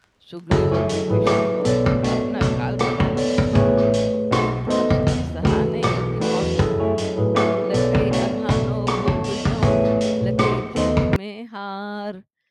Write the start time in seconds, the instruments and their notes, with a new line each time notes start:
0.50 fingered electric bass F#1, tine electric piano F#3 E4 G#4 A4, muted clean electric guitar stroke, kick, closed hi-hat
0.71 clean electric guitar A3 E4 G#4 C#5, cross-stick
0.89 muted clean electric guitar stroke, closed hi-hat
1.08 fingered electric bass A1, tine electric piano F#3 E4 G#4 B4, muted clean electric guitar stroke
1.25 clean electric guitar A3 E4 G#4 C#5, cross-stick, closed hi-hat
1.63 fingered electric bass B1, tine electric piano B3 A4 C#5, muted clean electric guitar stroke, closed hi-hat
1.67 tine electric piano D5
1.84 clean electric guitar A3 D4 F#4 D5, kick
2.02 clean electric guitar A3 D4 F#4 C#5, closed hi-hat
2.23 muted clean electric guitar stroke, muted fingered electric bass stroke
2.40 fingered electric bass B1, clean electric guitar A3 D4 F#4 C#5, kick, closed hi-hat
2.62 muted clean electric guitar stroke
2.79 muted clean electric guitar stroke, cross-stick, closed hi-hat
2.98 clean electric guitar A3 D4 F#4 C#5, kick
3.16 tine electric piano B3 A4 C#5 D5, muted clean electric guitar stroke, open hi-hat
3.38 muted clean electric guitar stroke, kick
3.52 fingered electric bass A1, tine electric piano A3 G#4 B4 C#5, clean electric guitar B3 E4, kick, closed hi-hat
3.57 clean electric guitar G#4 C#5
3.77 cross-stick
3.93 closed hi-hat
4.13 muted clean electric guitar stroke
4.31 fingered electric bass B1, clean electric guitar A3 D#4 F#4 C5, cross-stick, closed hi-hat
4.52 muted clean electric guitar stroke
4.67 clean electric guitar A3 D#4 F#4 C5, tine electric piano B3 A4 C5 D#5, closed hi-hat
4.90 fingered electric bass C2, muted clean electric guitar stroke, kick, cross-stick
5.07 fingered electric bass E2, muted clean electric guitar stroke, kick, closed hi-hat
5.27 muted clean electric guitar stroke
5.42 fingered electric bass D2, tine electric piano E3 D4 F#4 G#4, clean electric guitar A3 D4 F#4 B4, kick
5.47 closed hi-hat
5.52 tine electric piano A4
5.64 muted clean electric guitar stroke
5.81 fingered electric bass B1, muted clean electric guitar stroke, cross-stick, closed hi-hat
6.03 muted clean electric guitar stroke
6.20 tine electric piano E3 D4 F#4 B4, clean electric guitar A3 D4 F#4 B4, open hi-hat
6.41 fingered electric bass E2, muted clean electric guitar stroke
6.57 fingered electric bass F#2, tine electric piano F#3 E4 G#4 A4, muted clean electric guitar stroke, kick, closed hi-hat
6.80 clean electric guitar A3 E4 G#4 C#5
6.97 muted clean electric guitar stroke, closed hi-hat
7.16 fingered electric bass A2, tine electric piano F#3 E4 G#4 B4, muted clean electric guitar stroke
7.34 clean electric guitar A3 E4 G#4 C#5, cross-stick, closed hi-hat
7.73 fingered electric bass B1, tine electric piano B3 A4 C#5 D5, muted clean electric guitar stroke, closed hi-hat
7.93 clean electric guitar A3 D4 F#4 D5, kick, cross-stick
8.10 clean electric guitar A3 D4 F#4 C#5, closed hi-hat
8.31 muted clean electric guitar stroke, muted fingered electric bass stroke
8.48 fingered electric bass B1, clean electric guitar A3 D4 F#4 C#5, kick, closed hi-hat
8.69 muted clean electric guitar stroke
8.86 tine electric piano C#6, muted clean electric guitar stroke, cross-stick, closed hi-hat
9.06 clean electric guitar A3 D4 F#4 C#5, tine electric piano A5, kick
9.24 muted clean electric guitar stroke, open hi-hat
9.44 tine electric piano F#5, muted clean electric guitar stroke, kick
9.62 fingered electric bass A1, tine electric piano A3 G#4 B4 C#5, clean electric guitar B3 E4 G#4 C#5, kick, closed hi-hat
9.84 cross-stick
10.01 closed hi-hat
10.21 fingered electric bass B1, muted clean electric guitar stroke
10.38 fingered electric bass B1, clean electric guitar A3 D#4 F#4 C5, cross-stick, closed hi-hat
10.58 muted clean electric guitar stroke, muted fingered electric bass stroke
10.75 fingered electric bass D#2, clean electric guitar A3 D#4 F#4 C5, tine electric piano B3 A4 C5 D#5, closed hi-hat
10.95 muted clean electric guitar stroke, kick, cross-stick
11.12 clean electric guitar A3 D4 F#4